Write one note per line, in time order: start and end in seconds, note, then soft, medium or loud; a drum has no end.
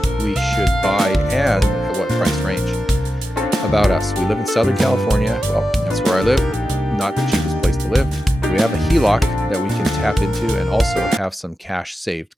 0.00 0.28 A#1 medium
0.00 0.83 C4 medium
0.00 0.83 D4 medium
0.00 0.83 F4 medium
0.00 0.83 A4 medium
0.00 0.49 A5 medium
0.00 kick medium
0.00 closed hi-hat medium
0.05 0.38 A#4 medium
0.20 closed hi-hat medium
0.36 0.67 C2 medium
0.36 1.01 F5 loud
0.36 closed hi-hat medium
0.52 snare soft
0.67 0.91 A#1 medium
0.67 kick medium
0.67 closed hi-hat medium
0.83 1.40 C4 medium
0.83 1.40 D4 medium
0.83 1.40 F4 medium
0.83 1.41 A4 medium
0.83 closed hi-hat soft
0.99 1.55 D5 medium
0.99 snare medium
0.99 closed hi-hat medium
1.15 1.27 D2 medium
1.15 kick medium
1.30 1.42 G1 medium
1.30 closed hi-hat medium
1.46 1.62 A1 medium
1.46 closed hi-hat medium
1.56 1.66 B4 medium
1.61 1.86 A#1 loud
1.61 1.96 C4 medium
1.61 1.96 D4 medium
1.61 1.96 F4 medium
1.61 1.97 A4 medium
1.61 2.29 C5 medium
1.61 kick loud
1.61 closed hi-hat medium
1.94 closed hi-hat medium
2.09 2.22 A#2 medium
2.09 3.01 C4 medium
2.09 3.01 D4 medium
2.09 3.02 F4 medium
2.09 2.17 A#4 medium
2.09 snare soft
2.09 closed hi-hat soft
2.17 3.05 C5 medium
2.25 2.50 D2 medium
2.25 3.21 A#4 medium
2.25 snare medium
2.25 closed hi-hat medium
2.41 closed hi-hat soft
2.57 2.81 A#1 medium
2.57 closed hi-hat medium
2.73 closed hi-hat soft
2.89 3.21 C2 medium
2.89 kick medium
2.89 closed hi-hat medium
3.05 closed hi-hat soft
3.21 3.45 A#1 medium
3.21 closed hi-hat medium
3.36 3.84 C4 medium
3.36 3.43 C#4 medium
3.36 3.82 F4 medium
3.36 3.84 A4 medium
3.36 closed hi-hat soft
3.43 3.82 D4 medium
3.52 snare medium
3.52 closed hi-hat medium
3.68 3.80 D2 medium
3.83 4.32 G1 medium
3.83 4.47 B3 medium
3.83 4.47 D4 medium
3.83 4.47 F4 medium
3.83 3.91 G4 medium
3.83 kick loud
3.83 closed hi-hat medium
3.91 4.51 A4 medium
4.00 closed hi-hat soft
4.16 4.45 G4 medium
4.16 closed hi-hat medium
4.48 4.62 A4 medium
4.48 closed hi-hat medium
4.63 4.75 G2 medium
4.63 5.55 B3 medium
4.63 5.55 D4 medium
4.63 5.55 F4 medium
4.63 5.56 G4 medium
4.63 closed hi-hat soft
4.79 5.03 G2 medium
4.79 5.30 B4 loud
4.79 snare medium
4.79 closed hi-hat medium
5.10 5.35 B1 medium
5.10 kick medium
5.10 closed hi-hat medium
5.27 5.44 C5 medium
5.27 closed hi-hat soft
5.42 5.67 G1 medium
5.42 5.92 D5 loud
5.42 closed hi-hat medium
5.74 5.98 A1 medium
5.74 kick medium
5.74 closed hi-hat medium
5.90 6.37 B3 medium
5.90 6.35 D4 medium
5.90 6.38 F4 medium
5.90 6.07 B4 medium
5.90 6.38 B4 medium
5.90 closed hi-hat soft
6.05 6.37 A4 medium
6.05 snare medium
6.05 closed hi-hat medium
6.22 6.34 G1 medium
6.22 closed hi-hat soft
6.36 6.50 C2 medium
6.36 7.00 A#3 medium
6.36 7.00 D4 medium
6.36 7.01 D#4 medium
6.36 7.01 G4 medium
6.36 6.54 A#4 medium
6.36 kick loud
6.36 closed hi-hat medium
6.53 6.66 A#1 medium
6.53 8.43 G4 medium
6.53 closed hi-hat soft
6.70 6.94 C2 loud
6.70 closed hi-hat medium
7.01 closed hi-hat medium
7.16 7.29 C3 medium
7.16 8.08 A#3 medium
7.16 8.08 D4 medium
7.16 8.09 D#4 medium
7.16 8.09 G4 medium
7.16 snare soft
7.16 closed hi-hat soft
7.32 7.57 D#2 medium
7.32 snare medium
7.32 closed hi-hat medium
7.48 closed hi-hat soft
7.63 7.88 C2 medium
7.63 kick medium
7.63 closed hi-hat medium
7.80 closed hi-hat medium
7.95 8.20 D2 medium
7.95 kick medium
7.95 closed hi-hat medium
8.11 snare soft
8.11 closed hi-hat soft
8.27 8.51 C2 medium
8.27 kick loud
8.27 closed hi-hat medium
8.42 9.00 A#3 medium
8.42 9.00 D4 medium
8.42 9.01 D#4 medium
8.42 9.01 G4 medium
8.42 closed hi-hat soft
8.58 snare medium
8.58 closed hi-hat medium
8.74 8.86 D#2 medium
8.74 closed hi-hat soft
8.90 9.03 G1 medium
8.90 kick medium
8.90 open hi-hat medium
9.06 9.18 A1 medium
9.06 closed hi-hat soft
9.21 9.46 A#1 medium
9.21 9.56 C4 medium
9.21 9.56 D4 medium
9.21 9.57 F4 medium
9.21 9.57 A4 medium
9.21 kick loud
9.21 closed hi-hat medium
9.38 closed hi-hat soft
9.54 closed hi-hat medium
9.69 9.81 A#2 medium
9.69 10.61 C4 medium
9.69 10.61 D4 medium
9.69 10.62 F4 medium
9.69 10.62 A5 medium
9.69 snare soft
9.69 closed hi-hat soft
9.79 9.88 G#4 medium
9.85 10.09 D2 medium
9.85 10.19 A4 medium
9.85 snare loud
9.85 closed hi-hat medium
10.17 10.41 A#1 medium
10.17 10.82 A#4 medium
10.17 kick medium
10.17 closed hi-hat medium
10.33 snare soft
10.33 closed hi-hat medium
10.48 10.80 C2 medium
10.48 closed hi-hat medium
10.80 11.05 A#1 medium
10.80 11.17 F5 loud
10.80 kick medium
10.80 closed hi-hat medium
10.96 11.17 C4 medium
10.96 11.03 C#4 medium
10.96 11.17 F4 medium
10.96 11.17 G4 medium
10.96 closed hi-hat soft
11.03 11.17 D4 medium
11.12 snare medium
11.12 closed hi-hat medium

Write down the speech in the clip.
we should buy, and at what price range. About us, we live in Southern California. Well, that's where I live, not the cheapest place to live. We have a HELOC that we can tap into and also have some cash saved.